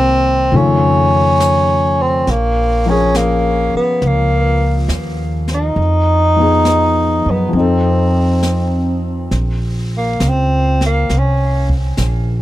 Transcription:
Already playing: upright bass C2, grand piano D#3 A#3 C4 F#4, tenor saxophone C4
0.52 upright bass F2, grand piano C#3 D#3 A3 F4, tenor saxophone C#4, brush sweep
1.40 snare, hi-hat pedal
2.01 tenor saxophone C4
2.27 upright bass A#1, tenor saxophone A#3, brush sweep, snare
2.86 grand piano F3 C#4 A#4, tenor saxophone C#4
2.91 grand piano G#4
3.15 tenor saxophone A#3, snare, hi-hat pedal
3.74 tenor saxophone B3, muted upright bass stroke
4.02 upright bass C#2, brush sweep, snare
4.07 tenor saxophone A#3
4.88 upright bass D#2, snare, hi-hat pedal
5.48 snare
5.55 tenor saxophone D#4
5.76 upright bass F2, brush sweep
6.36 grand piano F3 B3 D#4
6.42 grand piano G#4
6.65 snare, hi-hat pedal
7.26 upright bass F#2
7.30 tenor saxophone B3
7.49 grand piano F3 C4, tenor saxophone B3
7.53 upright bass F2, tenor saxophone C4, grand piano D#4, brush sweep
7.60 grand piano A4
8.43 snare, hi-hat pedal
9.31 upright bass A#1, brush sweep, snare
9.98 tenor saxophone A#3
10.20 upright bass C#2, snare, hi-hat pedal
10.29 tenor saxophone C4
10.81 snare
10.86 tenor saxophone A#3
11.09 upright bass C2, brush sweep, snare
11.18 tenor saxophone C#4
11.70 kick
11.97 upright bass A#1, snare, hi-hat pedal

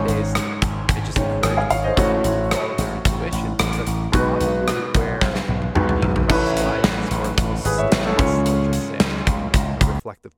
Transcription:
Already playing: grand piano G#2 G#3 C#4 D#4 C#5
0.08 slap bass G#1, closed hi-hat
0.35 cross-stick, closed hi-hat
0.62 slap bass G#1, kick, closed hi-hat
0.89 slap bass G#1, kick, closed hi-hat
1.16 slap bass G#1, grand piano G#3 C#4 D#4 C#5, kick, closed hi-hat
1.43 slap bass G#1, cross-stick, closed hi-hat
1.57 grand piano F5 G#5
1.70 slap bass G#1, grand piano C#5 F5, closed hi-hat
1.84 grand piano C5 D#5
1.96 slap bass A1, grand piano A2 A3 C#4 F#4 C#5, kick, closed hi-hat
2.24 slap bass A1, closed hi-hat
2.51 cross-stick, closed hi-hat
2.78 slap bass A1, closed hi-hat
3.05 slap bass A1, kick, closed hi-hat
3.32 slap bass A1, closed hi-hat
3.59 slap bass A1, cross-stick, closed hi-hat
3.73 closed hi-hat
3.87 slap bass A1, closed hi-hat
4.12 slap bass B1, grand piano B2 G#3 D#4 F#4 B4, kick, closed hi-hat
4.40 slap bass B1, closed hi-hat
4.68 cross-stick, closed hi-hat
4.94 slap bass B1, kick, closed hi-hat
5.21 slap bass B1, kick, snare
5.35 snare
5.48 slap bass B1, high tom
5.62 high tom
5.75 slap bass B1, grand piano G#3 D#4 F#4 B4, mid tom
5.89 mid tom
6.02 slap bass B1, floor tom
6.16 floor tom
6.29 slap bass A1, grand piano A2 A3 C#4 E4 B4, kick, crash
6.57 closed hi-hat
6.84 slap bass A1, snare, closed hi-hat
7.11 slap bass A1, closed hi-hat
7.24 closed hi-hat
7.38 slap bass A1, kick, closed hi-hat
7.65 slap bass G#1, grand piano G#4 B4, closed hi-hat
7.78 grand piano C#5 E5
7.92 slap bass A1, snare, closed hi-hat
8.05 grand piano A4 C#5
8.17 slap bass C#2, grand piano C#3 G#3 C#4 F4 C#5, kick, closed hi-hat
8.46 closed hi-hat
8.73 closed hi-hat
9.00 slap bass C#2, snare, closed hi-hat
9.27 slap bass C#2, kick, closed hi-hat
9.54 slap bass C#2, kick, closed hi-hat
9.81 slap bass C#2, kick, closed hi-hat

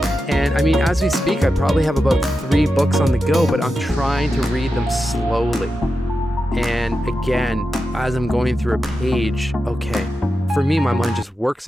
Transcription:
Already playing: fm bass G#1, ambient pad C#3 G#3 A#3 F4, synth pluck A#3 C#4 F4 G#4 C5
0.04 digital synth lead F5, snare, clap, closed hi-hat, tambourine
0.18 muted clean electric guitar stroke, closed hi-hat
0.31 fm bass C#2, synth pluck A#3 C#4 F4 G#4 A#4, clean electric guitar C#4 F4 A#4, kick, closed hi-hat
0.46 digital synth lead C#5, muted clean electric guitar stroke, closed hi-hat
0.59 muted clean electric guitar stroke, closed hi-hat
0.73 synth pluck A#3 C#4 F4 G#4 A#4, clean electric guitar C#4 F4 A#4, digital synth lead C#5, closed hi-hat
0.86 muted clean electric guitar stroke, kick, closed hi-hat
1.01 digital synth lead D#5, muted clean electric guitar stroke, closed hi-hat
1.14 digital synth lead C#5, muted clean electric guitar stroke, snare, clap, closed hi-hat, tambourine
1.28 synth pluck A#3 C#4 F4 G#4 A#4, clean electric guitar C#4 F4 A#4, closed hi-hat
1.41 fm bass F#2, ambient pad C#3 F#3 D#4, synth pluck A#3 C#4 D#4 F#4 A#4, digital synth lead A#4, muted clean electric guitar stroke, kick, closed hi-hat
1.56 muted clean electric guitar stroke, closed hi-hat
1.69 clean electric guitar C#4 D#4 A#4, digital synth lead A#4, kick, closed hi-hat
1.83 muted clean electric guitar stroke, closed hi-hat
1.96 fm bass C#2, muted clean electric guitar stroke, closed hi-hat
2.11 synth pluck A#3 C#4 D#4 F#4 A#4, clean electric guitar C#4 D#4 A#4, digital synth lead C#5, kick, closed hi-hat
2.24 digital synth lead D#5, snare, clap, closed hi-hat, tambourine
2.38 muted clean electric guitar stroke, closed hi-hat
2.51 fm bass F#2, synth pluck A#3 C#4 D#4 F#4 A#4, clean electric guitar C#4 D#4 A#4, kick, closed hi-hat
2.66 digital synth lead C#5, muted clean electric guitar stroke, closed hi-hat
2.79 muted clean electric guitar stroke, closed hi-hat
2.93 synth pluck A#3 C#4 D#4 F#4 A#4, clean electric guitar C#4 D#4 A#4, digital synth lead C#5, closed hi-hat
3.06 muted clean electric guitar stroke, kick, closed hi-hat
3.21 digital synth lead A#4, muted clean electric guitar stroke, closed hi-hat
3.34 clean electric guitar C#4 D#4 A#4, closed hi-hat, high tom, tambourine
3.48 synth pluck A#3 C#4 D#4 F#4 A#4, muted clean electric guitar stroke, closed hi-hat, mid tom
3.61 muted clean electric guitar stroke, mid tom, open hi-hat
3.76 clean electric guitar C#4 D#4 A#4, closed hi-hat, floor tom
3.89 fm bass A#1, ambient pad C#3 G#3 A#3 F4, synth pluck A#3 C#4 F4 G#4, synth bell G#5, downlifter
4.17 synth bell A#5
4.31 synth pluck A#3 C#4 F4 G#4
4.44 snare, clap
4.71 synth pluck A#3 C#4 F4 G#4, synth bell G#5
4.86 synth bell F5
5.14 synth pluck A#3 C#4 F4 G#4
5.54 synth pluck A#3 C#4 F4 G#4, snare, clap
5.82 fm bass F1, ambient pad D#3 A3 C4, synth pluck A3 C4 D#4 F4
6.09 synth bell A5
6.37 synth bell A#5
6.51 synth pluck A3 C4 D#4 F4
6.64 snare, clap
6.92 synth pluck A3 C4 D#4 F4, synth bell A5
7.06 synth bell C6
7.34 synth pluck A3 C4 D#4 F4
7.74 synth pluck A3 C4 D#4 F4, snare, clap
8.29 fm bass C#2, ambient pad C#3 G#3 A#3, synth pluck G#3 A#3 C#4 F4
8.71 synth pluck G#3 A#3 C#4 F4
8.84 snare, clap
9.12 synth pluck G#3 A#3 C#4 F4
9.54 synth pluck G#3 A#3 C#4 F4
9.94 synth pluck G#3 A#3 C#4 F4, snare, clap
10.22 fm bass F#2, ambient pad C#3 F#3 D#4, synth pluck F#3 A#3 C#4 D#4
10.50 synth bell G#5
10.77 synth bell A#5
10.92 synth pluck F#3 A#3 C#4 F#4
11.04 synth bell G#5, snare, clap

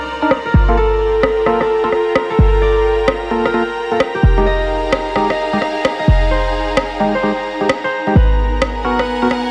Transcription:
Already playing: 808-style bass C2, string section D#4 C5 D5 A#5, harp A#4 C5, analog synth pad A#5, downlifter
0.22 synth stab D4 D#4 A#4
0.31 cross-stick
0.46 harp A#4
0.54 808-style bass G1, string section F4
0.68 synth stab A#3 F4 A4
0.77 harp A4, string section A#4
1.02 string section G5
1.23 cross-stick
1.46 synth stab A#3 F4 A4, cross-stick
1.61 harp A4, cross-stick
1.84 synth stab A#3 F4 A4
1.92 cross-stick
2.15 cross-stick
2.30 harp A4
2.39 808-style bass G1
2.62 harp D5
3.08 cross-stick
3.31 synth stab A#3 F4 A4
3.45 harp A#4, cross-stick
3.54 synth stab A#3 F4 A4
3.92 synth stab A#3 F4 A4
4.00 cross-stick
4.15 harp G4
4.23 808-style bass F1, string section D#4
4.38 synth stab G#3 D#4 G4, string section G#4
4.46 harp D#5, string section F5
4.92 cross-stick
5.16 synth stab G#3 D#4 G4, cross-stick
5.30 harp D#5, cross-stick
5.53 synth stab G#3 D#4 G4
5.62 cross-stick
5.85 cross-stick
5.99 harp D#5
6.08 808-style bass F1
6.31 harp C5
6.77 cross-stick
7.00 synth stab G#3 D#4 G4
7.15 harp C5
7.23 synth stab G#3 D#4 G4
7.61 synth stab G#3 D#4 G4
7.69 cross-stick
7.84 harp C5
8.07 synth stab G#3 D#4 G4
8.15 808-style bass G#1, string section B3, harp B4
8.34 string section A#4
8.62 cross-stick
8.66 string section F#5 G#5
8.85 synth stab B3 F#4 A#4
8.99 harp B4, cross-stick
9.22 synth stab B3 F#4 A#4
9.31 cross-stick

